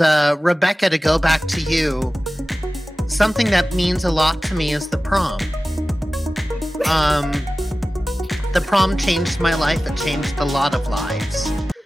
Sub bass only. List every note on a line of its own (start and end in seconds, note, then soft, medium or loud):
1.05 1.36 F#1 loud
1.42 1.72 F#2 medium
1.78 2.09 F#1 medium
2.15 2.45 F#1 medium
2.50 2.59 F#1 medium
2.99 3.30 G#1 loud
3.36 3.66 G#2 medium
3.71 4.02 G#1 medium
4.08 4.38 G#1 medium
4.44 4.53 G#1 medium
4.92 5.23 D#2 loud
5.29 5.59 D#1 medium
5.65 5.96 D#2 loud
6.02 6.32 D#2 medium
6.37 6.46 D#2 medium
6.86 7.17 B1 loud
7.23 7.53 F#1 medium
7.58 7.89 B1 medium
7.95 8.25 B1 loud
8.31 8.62 F#1 medium
8.79 9.10 F#1 loud
9.16 9.46 F#2 medium
9.52 9.83 F#1 medium
9.89 10.19 F#1 medium
10.24 10.33 F#1 medium
10.73 11.04 G#1 loud
11.10 11.40 G#2 medium
11.45 11.72 G#1 loud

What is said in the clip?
uh, Rebecca, to go back to you, something that means a lot to me is the prom. Um, the prom changed my life. It changed a lot of lives.